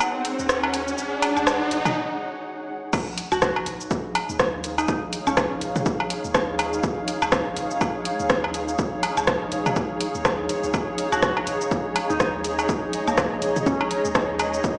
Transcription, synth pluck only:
3.32 3.38 F#4 medium
3.42 3.51 F#4 medium
4.78 4.85 D#4 medium
4.88 4.97 D#4 medium
5.27 5.61 C#4 medium
11.12 11.19 F#4 medium
11.22 11.32 F#4 medium
12.10 12.16 D#4 medium
12.20 12.29 D#4 medium
13.07 13.14 A#3 medium
13.18 13.27 A#3 medium
13.66 14.15 C#4 medium

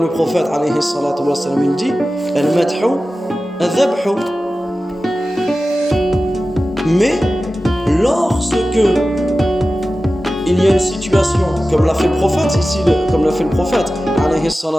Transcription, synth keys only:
5.91 6.99 F#3 medium
6.13 7.20 G#3 medium
6.34 7.42 A3 medium
6.56 7.65 C#4 medium
6.78 7.65 F#4 loud
7.00 7.64 F#3 medium
7.22 7.65 G#3 medium
7.43 7.65 A3 medium
7.65 8.73 F#3 loud
7.87 8.94 A3 medium
8.08 9.16 B3 medium
8.31 9.39 D4 medium
8.52 9.39 F#4 loud
8.74 9.38 F#3 medium
8.95 9.39 A3 medium
9.17 9.39 B3 medium
9.39 10.46 F#3 loud
9.61 10.68 G#3 medium
9.83 10.90 A3 medium
10.04 11.13 C#4 medium
10.26 11.13 F#4 loud
10.48 11.13 F#3 medium
10.69 11.13 G#3 medium
10.91 11.13 A3 medium
11.13 12.20 D3 medium
11.35 12.42 F#3 medium
11.56 12.64 A3 medium
11.78 12.87 C#5 medium
12.00 12.87 D4 loud
12.22 12.87 D3 medium
12.43 12.86 F#3 loud
12.65 12.87 A3 medium
12.87 13.95 F#3 medium
13.08 14.16 G#3 medium
13.30 14.38 A3 medium
13.52 14.53 C#4 medium
13.74 14.53 F#4 loud
13.96 14.53 F#3 medium
14.17 14.53 G#3 medium
14.39 14.53 A3 medium

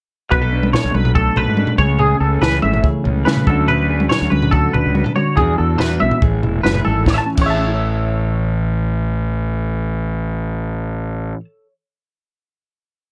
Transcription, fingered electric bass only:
0.32 0.75 B1 medium
0.84 0.93 B1 medium
0.94 1.29 B1 medium
1.37 1.45 B1 medium
1.48 1.65 G#2 medium
1.79 2.13 C#2 medium
2.20 2.38 C#2 medium
2.42 2.59 C#2 medium
2.64 2.81 G#1 medium
3.06 3.23 C#2 medium
3.27 3.44 C#3 medium
3.48 4.08 D2 medium
4.22 4.30 D2 medium
4.32 4.67 D2 medium
4.74 4.83 D2 medium
4.86 5.03 C#2 medium
5.38 5.55 E2 medium
5.60 5.77 E2 medium
5.80 5.98 E2 medium
6.02 6.10 B1 medium
6.23 6.40 A1 medium
6.44 6.63 E1 medium
6.65 6.84 F#1 medium
6.86 7.05 G#1 medium
7.06 7.18 A1 medium
7.38 11.32 A1 medium

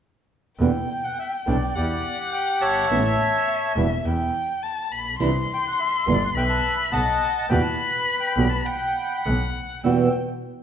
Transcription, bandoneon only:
0.90 1.04 G5 medium
1.04 1.19 F#5 medium
1.19 1.32 E5 medium
1.48 1.74 D5 medium
1.76 2.87 G4 medium
1.76 2.17 D5 medium
2.21 2.33 F#5 medium
2.33 2.60 G5 medium
2.61 3.72 C#5 medium
2.61 3.72 E5 medium
2.61 3.72 A5 medium
5.54 5.65 G5 medium
5.67 5.80 F#5 medium
5.80 6.06 E5 medium
6.10 6.23 D5 medium
6.24 6.30 F#5 medium
6.37 6.89 B4 medium
6.37 6.89 E5 medium
6.37 6.43 G5 medium
6.49 6.76 A5 medium
6.77 6.91 B5 medium
6.91 7.46 D#5 medium
6.91 7.46 F#5 medium
6.91 7.51 A5 loud
7.49 8.61 B4 medium
7.49 7.63 G5 medium
7.63 7.90 A5 medium
7.92 8.19 B5 medium
8.20 8.48 G5 medium
8.49 8.64 A5 medium
8.65 9.50 F#5 medium
8.65 9.20 G5 medium
8.65 9.50 B5 medium
9.84 10.11 E6 medium

